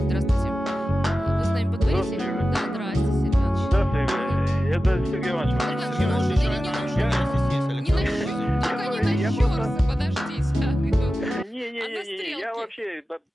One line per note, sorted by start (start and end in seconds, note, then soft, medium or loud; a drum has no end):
0.00 0.21 C#2 medium
0.00 1.80 F#3 medium
0.00 1.81 A3 medium
0.00 1.81 C#4 medium
0.00 1.82 E4 medium
0.00 1.83 G#4 medium
0.29 0.45 F#2 medium
0.29 1.07 C#4 loud
0.29 kick loud
0.29 closed hi-hat medium
0.67 clap medium
0.67 closed hi-hat medium
0.89 1.16 F#1 medium
1.05 1.64 E4 loud
1.05 clap loud
1.05 closed hi-hat medium
1.26 1.39 F#1 loud
1.43 1.73 F#2 medium
1.43 closed hi-hat medium
1.80 1.97 F#1 medium
1.80 2.90 F#3 medium
1.80 2.91 A3 medium
1.80 2.17 A3 medium
1.80 2.91 C#4 medium
1.80 2.91 E4 medium
1.80 2.92 G#4 loud
1.80 kick loud
1.80 closed hi-hat medium
2.02 closed hi-hat medium
2.19 2.91 B3 medium
2.19 closed hi-hat medium
2.40 2.53 F#1 medium
2.56 clap loud
2.56 closed hi-hat medium
2.93 3.24 C#2 loud
2.93 4.80 F#3 medium
2.93 4.80 A3 medium
2.93 4.81 C#4 medium
2.93 4.81 E4 medium
2.93 4.82 G#4 medium
2.93 closed hi-hat medium
3.32 3.62 F#2 medium
3.32 4.05 C#4 loud
3.32 kick loud
3.32 closed hi-hat medium
3.71 3.87 F#1 medium
3.71 kick medium
3.71 closed hi-hat medium
3.92 4.05 B1 medium
4.08 4.64 C#4 loud
4.08 clap loud
4.08 closed hi-hat medium
4.30 4.78 F#1 medium
4.47 closed hi-hat medium
4.83 5.00 B1 loud
4.83 5.94 D3 medium
4.83 5.94 A3 medium
4.83 5.21 A3 medium
4.83 5.95 B3 medium
4.83 5.95 C#4 medium
4.83 5.95 F#4 loud
4.83 kick loud
4.83 closed hi-hat medium
5.05 closed hi-hat soft
5.23 6.33 B3 loud
5.23 closed hi-hat medium
5.44 5.57 B1 medium
5.61 clap loud
5.61 closed hi-hat medium
5.97 6.28 F#2 medium
5.97 7.48 D3 medium
5.97 7.48 A3 medium
5.97 7.49 B3 medium
5.97 7.49 F#4 medium
5.97 7.49 C#5 medium
5.97 closed hi-hat medium
6.36 6.52 B2 medium
6.36 7.14 D4 loud
6.36 kick loud
6.36 closed hi-hat medium
6.74 clap medium
6.74 closed hi-hat medium
6.96 7.23 B1 medium
7.12 7.72 C#4 loud
7.12 clap loud
7.12 closed hi-hat medium
7.34 7.46 B1 loud
7.50 7.80 C#3 medium
7.50 closed hi-hat medium
7.87 8.04 C#2 medium
7.87 8.98 E3 medium
7.87 8.98 G#3 medium
7.87 8.28 G#3 medium
7.87 8.99 B3 medium
7.87 8.99 C#4 medium
7.87 8.99 E4 loud
7.87 kick loud
7.87 closed hi-hat medium
8.09 closed hi-hat medium
8.26 9.15 B3 loud
8.26 closed hi-hat medium
8.47 8.60 C#2 medium
8.64 clap loud
8.64 closed hi-hat medium
9.01 9.32 G#2 medium
9.01 10.51 E3 medium
9.01 10.51 G#3 medium
9.01 10.51 B3 medium
9.01 10.52 C#4 medium
9.01 10.52 E4 medium
9.01 closed hi-hat medium
9.40 9.70 C#3 medium
9.40 10.13 B3 medium
9.40 kick loud
9.40 closed hi-hat medium
9.79 9.94 C#2 medium
9.79 kick loud
9.79 closed hi-hat medium
9.99 10.12 F#2 medium
10.17 clap loud
10.17 closed hi-hat medium
10.38 10.86 C#2 medium
10.54 10.88 E3 medium
10.54 10.88 G#3 medium
10.54 10.88 B3 medium
10.54 10.89 C#4 medium
10.54 10.89 E4 medium
10.54 closed hi-hat medium
10.91 11.08 F#1 medium
10.91 11.43 F#3 medium
10.91 11.43 A3 medium
10.91 11.32 A3 loud
10.91 11.43 C#4 medium
10.91 11.43 E4 medium
10.91 11.43 G#4 loud
10.91 kick loud
10.91 closed hi-hat medium
11.14 closed hi-hat medium
11.30 11.43 B3 loud
11.30 closed hi-hat medium